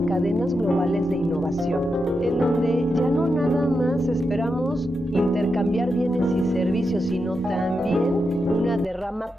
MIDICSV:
0, 0, Header, 1, 2, 480
1, 0, Start_track
1, 0, Tempo, 689655
1, 1671, Time_signature, 4, 2, 24, 8
1, 6158, End_track
2, 0, Start_track
2, 0, Title_t, "Tine electric piano"
2, 0, Program_c, 0, 4
2, 0, Control_c, 0, 64, 127
2, 0, Note_on_c, 0, 53, 92
2, 0, Note_on_c, 0, 61, 83
2, 0, Note_on_c, 0, 63, 84
2, 0, Note_on_c, 0, 65, 102
2, 409, Note_off_c, 0, 53, 0
2, 413, Note_off_c, 0, 61, 0
2, 418, Note_off_c, 0, 63, 0
2, 421, Note_off_c, 0, 65, 0
2, 466, Note_on_c, 0, 53, 70
2, 475, Note_on_c, 0, 61, 64
2, 483, Note_on_c, 0, 63, 67
2, 491, Note_on_c, 0, 67, 81
2, 957, Note_off_c, 0, 63, 0
2, 961, Note_off_c, 0, 67, 0
2, 1101, Note_on_c, 0, 77, 53
2, 1106, Note_on_c, 0, 72, 45
2, 1190, Note_off_c, 0, 77, 0
2, 1193, Note_off_c, 0, 72, 0
2, 1199, Note_on_c, 0, 73, 60
2, 1203, Note_on_c, 0, 68, 52
2, 1331, Note_off_c, 0, 73, 0
2, 1333, Note_off_c, 0, 68, 0
2, 1341, Note_on_c, 0, 72, 60
2, 1345, Note_on_c, 0, 67, 53
2, 1350, Note_off_c, 0, 53, 0
2, 1355, Note_off_c, 0, 61, 0
2, 1430, Note_off_c, 0, 72, 0
2, 1432, Note_off_c, 0, 67, 0
2, 1438, Note_on_c, 0, 70, 62
2, 1442, Note_on_c, 0, 65, 54
2, 1570, Note_off_c, 0, 70, 0
2, 1572, Note_off_c, 0, 65, 0
2, 1580, Note_on_c, 0, 68, 58
2, 1584, Note_on_c, 0, 63, 49
2, 1661, Note_on_c, 0, 52, 91
2, 1668, Note_on_c, 0, 59, 89
2, 1675, Note_on_c, 0, 61, 86
2, 1679, Control_c, 0, 64, 0
2, 1685, Note_on_c, 0, 69, 104
2, 1805, Note_off_c, 0, 68, 0
2, 1807, Note_off_c, 0, 63, 0
2, 1813, Control_c, 0, 64, 127
2, 2006, Note_off_c, 0, 52, 0
2, 2009, Note_off_c, 0, 59, 0
2, 2013, Note_off_c, 0, 61, 0
2, 2017, Note_off_c, 0, 69, 0
2, 2046, Note_on_c, 0, 52, 63
2, 2055, Note_on_c, 0, 59, 63
2, 2063, Note_on_c, 0, 61, 61
2, 2070, Note_on_c, 0, 69, 74
2, 2358, Note_off_c, 0, 52, 0
2, 2362, Note_off_c, 0, 59, 0
2, 2366, Note_off_c, 0, 61, 0
2, 2370, Note_off_c, 0, 69, 0
2, 2386, Note_on_c, 0, 52, 73
2, 2395, Note_on_c, 0, 59, 65
2, 2402, Note_on_c, 0, 61, 64
2, 2409, Note_on_c, 0, 68, 79
2, 3270, Note_off_c, 0, 52, 0
2, 3275, Note_off_c, 0, 59, 0
2, 3278, Note_off_c, 0, 61, 0
2, 3282, Note_off_c, 0, 68, 0
2, 3583, Note_on_c, 0, 54, 92
2, 3591, Note_on_c, 0, 59, 82
2, 3599, Note_on_c, 0, 64, 85
2, 3601, Control_c, 0, 64, 0
2, 3607, Note_on_c, 0, 68, 100
2, 3718, Control_c, 0, 64, 127
2, 4249, Note_off_c, 0, 54, 0
2, 4252, Note_off_c, 0, 59, 0
2, 4257, Note_off_c, 0, 64, 0
2, 4260, Note_off_c, 0, 68, 0
2, 4307, Note_on_c, 0, 54, 68
2, 4315, Note_on_c, 0, 59, 64
2, 4324, Note_on_c, 0, 64, 65
2, 4330, Note_on_c, 0, 70, 79
2, 5041, Note_off_c, 0, 70, 0
2, 5180, Note_on_c, 0, 80, 53
2, 5184, Note_on_c, 0, 75, 45
2, 5191, Note_off_c, 0, 54, 0
2, 5195, Note_off_c, 0, 59, 0
2, 5199, Note_off_c, 0, 64, 0
2, 5270, Note_off_c, 0, 80, 0
2, 5272, Note_off_c, 0, 75, 0
2, 5276, Note_on_c, 0, 78, 62
2, 5281, Note_on_c, 0, 73, 52
2, 5409, Note_off_c, 0, 78, 0
2, 5412, Note_off_c, 0, 73, 0
2, 5419, Note_on_c, 0, 76, 55
2, 5424, Note_on_c, 0, 71, 47
2, 5503, Note_on_c, 0, 53, 89
2, 5511, Note_on_c, 0, 61, 80
2, 5519, Note_on_c, 0, 63, 82
2, 5520, Control_c, 0, 64, 0
2, 5528, Note_on_c, 0, 68, 98
2, 5639, Control_c, 0, 64, 127
2, 5644, Note_off_c, 0, 76, 0
2, 5647, Note_off_c, 0, 71, 0
2, 5846, Note_off_c, 0, 53, 0
2, 5851, Note_off_c, 0, 61, 0
2, 5855, Note_off_c, 0, 63, 0
2, 5859, Note_off_c, 0, 68, 0
2, 5890, Note_on_c, 0, 53, 67
2, 5899, Note_on_c, 0, 61, 59
2, 5907, Note_on_c, 0, 63, 58
2, 5915, Note_on_c, 0, 68, 70
2, 6158, Note_off_c, 0, 53, 0
2, 6158, Note_off_c, 0, 61, 0
2, 6158, Note_off_c, 0, 63, 0
2, 6158, Note_off_c, 0, 68, 0
2, 6158, End_track
0, 0, End_of_file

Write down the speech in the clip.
cadenas globales de innovación, en donde ya no nada más esperamos intercambiar bienes y servicios, sino también una derrama